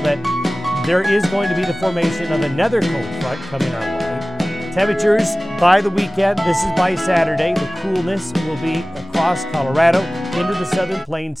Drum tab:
CC |----------------|----------------|x---------------|----------------|
HH |----p-------p---|----p-------p---|----p-------p---|----p-------p---|
SD |o-o-o-ooo-o-o-oo|o-o-o-ooo-o-o-oo|o-o-o-o-o-o-o-o-|o-o-o-o-o-o-o-o-|
BD |o-------o-------|o-------o-------|o---o---o---o---|o---o---o---o---|

CC |----------------|----------------|----------------|
HH |----p-------p---|----p-------p---|----p-------p---|
SD |o-o-o-o-o-o-o-o-|o-o-o-ooo-o-o-o-|o-o-o-ooo-o-o-o-|
BD |o---o---o---o---|o---o---o---o---|o---o---o---o---|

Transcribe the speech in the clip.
that there is going to be the formation of another cold front coming our way. Temperatures by the weekend, this is by Saturday, the coolness will be across Colorado into the southern plains